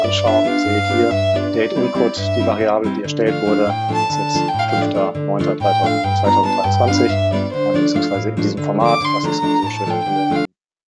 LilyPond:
<<
  \new Staff \with { instrumentName = "Violin" } { \time 7/8 \key d \minor \tempo 4 = 140 d''8 e''8 f''4. e''8 d''8~ | d''4. e''4 r4 | r8 f''4 g''8 a''8 a''8. g''16 | f''32 g''32 f''16 d''8 r4. g''8 f''8 |
g''8 bes''8 a''8 g''8 f''8 e''8 d''8 | c''8 d''8 f''8 r4. d'''8 | c'''8 bes''4 a''8 g''4 f''8 | }
  \new Staff \with { instrumentName = "Nylon-string guitar" } { \time 7/8 \key d \minor << { r8 <b d' f' g'>8 <b d' f' g'>8 r8 <b d' f' g'>8 r8 <b d' f' g'>8 | r8 <g c' e' g'>8 <g c' e' g'>8 r8 <g c' e' g'>8 r8 <g c' e' g'>8 | r8 <f a d' f'>8 <f a d' f'>8 r8 <f a d' f'>8 r8 <f a d' f'>8 | r8 <f a d' f'>8 <f a d' f'>8 r8 <f a d' f'>8 r8 <f a d' f'>8 |
r8 <g b d' f'>8 <g b d' f'>8 r8 <g b d' f'>8 r8 <g b d' f'>8 | r8 <f a d' f'>8 <f a d' f'>8 r8 <f a d' f'>8 r8 <f a d' f'>8 | r8 <f a d' f'>8 <f a d' f'>8 r8 <f a d' f'>8 r8 <f a d' f'>8 | } \\ { g,4 r8 g,4 g,4 | c4 r8 g,4 c4 | d4 r8 a,4 d4 | a,4 r8 d4 a,4 |
g,4 r8 g,4 g,4 | d4 r8 a,4 d4 | d4 r8 a,4 d4 | } >> }
>>